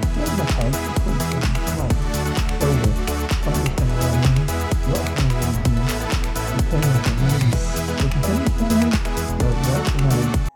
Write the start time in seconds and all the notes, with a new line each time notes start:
Already playing: B2 E3 E4
0.02 E2 G#3 B3 E4 G#4 B4 E5, kick, closed hi-hat, ride, shaker
0.14 closed hi-hat
0.26 E2, open hi-hat, shaker
0.38 B3 E4 G#4 B4 G#5, closed hi-hat, shaker
0.49 E2, kick, clap, closed hi-hat, ride, shaker
0.61 finger snap, closed hi-hat
0.73 E2 B3 E4 G#4 B4 E5, open hi-hat, shaker
0.85 closed hi-hat, shaker
0.96 E2, kick, closed hi-hat, ride, shaker
1.08 closed hi-hat, shaker
1.20 E2 B3 E4 G#4 B4 E5, open hi-hat, shaker
1.32 finger snap, closed hi-hat, shaker
1.43 E2, kick, clap, closed hi-hat, ride, shaker
1.55 B3 E4 G#4 B4 E5, finger snap, closed hi-hat, shaker
1.67 E2, open hi-hat, shaker
1.79 E1, closed hi-hat, shaker
1.90 D2 D3 F#3 A3 D4 F#4 A4 D5, kick, closed hi-hat, ride, shaker
2.02 closed hi-hat
2.14 D2, open hi-hat, shaker
2.25 A3 D4 F#4 A4 F#5, closed hi-hat, shaker
2.37 D2, kick, clap, closed hi-hat, ride, shaker
2.49 finger snap, closed hi-hat
2.60 D2 A3 D4 F#4 A4 D5, open hi-hat, shaker
2.72 closed hi-hat, shaker
2.84 D2, kick, closed hi-hat, ride, shaker
2.96 closed hi-hat, shaker
3.07 D2 A3 D4 F#4 A4 D5, finger snap, open hi-hat, shaker
3.19 closed hi-hat, shaker
3.31 D2, kick, clap, closed hi-hat, ride, shaker
3.43 A3 D4 F#4 A4 D5, closed hi-hat, shaker
3.54 D2, open hi-hat, shaker
3.66 D1, finger snap, closed hi-hat, shaker
3.78 E2 B2 E3 G#3 B3 E4 G#4 B4 E5, kick, closed hi-hat, ride, shaker
3.89 closed hi-hat
4.01 E2, open hi-hat, shaker
4.13 B3 E4 G#4 B4 G#5, closed hi-hat, shaker
4.24 E2, kick, clap, closed hi-hat, ride, shaker
4.36 finger snap, closed hi-hat
4.48 E2 B3 E4 G#4 B4 E5, open hi-hat, shaker
4.60 closed hi-hat, shaker
4.71 E2, kick, closed hi-hat, ride, shaker
4.83 closed hi-hat, shaker
4.95 E2 B3 E4 G#4 B4 E5, open hi-hat, shaker
5.07 finger snap, shaker
5.18 E2, kick, clap, closed hi-hat, ride, shaker
5.30 B3 E4 G#4 B4 E5, finger snap, closed hi-hat, shaker
5.42 E2, open hi-hat, shaker
5.54 E1, closed hi-hat, shaker
5.65 A1 A3 B3 E4 A4 B4 E5, kick, closed hi-hat, ride, shaker
5.77 closed hi-hat
5.88 A1, clap, open hi-hat, shaker
6.00 B3 E4 A4 B4 A5, closed hi-hat, shaker
6.12 A1, kick, clap, closed hi-hat, ride, shaker
6.24 finger snap, closed hi-hat, shaker
6.36 A1 B3 E4 A4 B4 E5, open hi-hat, shaker
6.47 closed hi-hat, shaker
6.59 A1, kick, closed hi-hat, ride, reverse cymbal, shaker
6.71 closed hi-hat, shaker
6.82 A1 B3 E4 A4 B4 F#5, finger snap, open hi-hat, shaker
6.94 B3 E4 A4 B4 E5, closed hi-hat, shaker
7.06 A1, kick, clap, closed hi-hat, high tom, ride, shaker
7.18 B3 E4 A4 B4 F#5, closed hi-hat, high tom, shaker
7.29 A1, open hi-hat, shaker
7.41 A1, finger snap, mid tom, shaker
7.52 E2 G#3 B3 E4 G#4 B4 E5, kick, closed hi-hat, ride, crash, shaker
7.64 closed hi-hat
7.76 E2, open hi-hat, shaker
7.88 G#3 B3 E4 G#4 B4 G#5, closed hi-hat, shaker
7.99 E2, kick, clap, closed hi-hat, ride, shaker
8.11 finger snap, closed hi-hat
8.23 E2 G#3 B3 E4 G#4 B4 D5 E5, open hi-hat, shaker
8.35 closed hi-hat, shaker
8.46 E2, kick, closed hi-hat, ride, shaker
8.58 closed hi-hat, shaker
8.69 E2 G#3 B3 E4 G#4 B4 E5, open hi-hat, shaker
8.82 finger snap, closed hi-hat, shaker
8.93 E2, kick, clap, closed hi-hat, ride, shaker
9.05 G#3 B3 E4 G#4 B4 E5, finger snap, closed hi-hat, shaker
9.17 E2, open hi-hat, shaker
9.28 E1, closed hi-hat, shaker
9.40 D2 D3 F#3 A3 D4 F#4 A4 D5, kick, closed hi-hat, ride, shaker
9.52 closed hi-hat
9.64 D2, open hi-hat, shaker
9.75 F#3 A3 D4 F#4 A4 F#5, closed hi-hat, shaker
9.87 D2, kick, clap, closed hi-hat, ride, shaker
9.99 finger snap, closed hi-hat
10.10 D2 F#3 A3 D4 F#4 A4 D5, open hi-hat, shaker
10.22 closed hi-hat, shaker
10.34 D2, kick, closed hi-hat, ride, shaker